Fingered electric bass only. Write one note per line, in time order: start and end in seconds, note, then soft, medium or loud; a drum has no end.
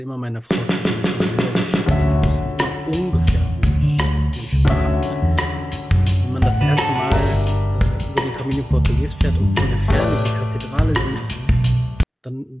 1.89 2.35 D2 medium
2.43 muted fingered electric bass stroke soft
2.94 muted fingered electric bass stroke soft
3.13 3.42 E2 medium
3.64 3.80 D2 medium
3.83 3.96 D3 medium
3.98 4.28 D2 medium
4.52 4.66 C#2 medium
4.68 4.98 D2 loud
5.22 5.36 E2 medium
5.73 muted fingered electric bass stroke soft
5.91 6.21 F#2 medium
6.42 6.58 A2 medium
6.61 6.75 D3 medium
7.12 7.88 G1 loud
8.01 muted fingered electric bass stroke soft
8.52 muted fingered electric bass stroke soft
8.71 9.00 D2 medium
9.21 9.37 E2 medium
9.40 9.54 G2 medium
9.56 9.91 G1 medium
9.91 10.50 A1 medium
10.79 10.93 A1 medium
11.31 muted fingered electric bass stroke soft
11.49 11.79 B1 medium